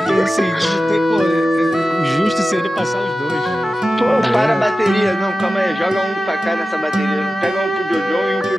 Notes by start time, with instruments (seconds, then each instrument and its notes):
Already playing: steel-string acoustic guitar A2 C#4 A4
0.06 steel-string acoustic guitar E4, bagpipes D5 F#5
0.38 bagpipes C#5
0.62 steel-string acoustic guitar E3, bagpipes B4
1.18 steel-string acoustic guitar B3, bagpipes D5
1.72 steel-string acoustic guitar F#4, bagpipes E5
2.26 steel-string acoustic guitar B3
2.52 bagpipes C#5
2.78 steel-string acoustic guitar B2, bagpipes B4
3.30 steel-string acoustic guitar F#4
3.46 bagpipes C#5
3.55 bagpipes B4
3.64 bagpipes A4
3.74 bagpipes B4
3.82 steel-string acoustic guitar A3, bagpipes A4
4.34 steel-string acoustic guitar F#4
4.86 steel-string acoustic guitar G3, bagpipes G4
5.40 steel-string acoustic guitar A3
5.91 steel-string acoustic guitar G4
6.42 steel-string acoustic guitar A3
6.93 steel-string acoustic guitar G3
7.43 steel-string acoustic guitar G4
7.93 steel-string acoustic guitar B3
8.41 steel-string acoustic guitar G4, bagpipes D5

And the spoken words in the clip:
que assim, tem, pô, é, o justo seria passar os dois. É. Pô, é. para a bateria. Não, calma aí, joga um pra cá nessa bateria. Pega um pro Jojo e um pro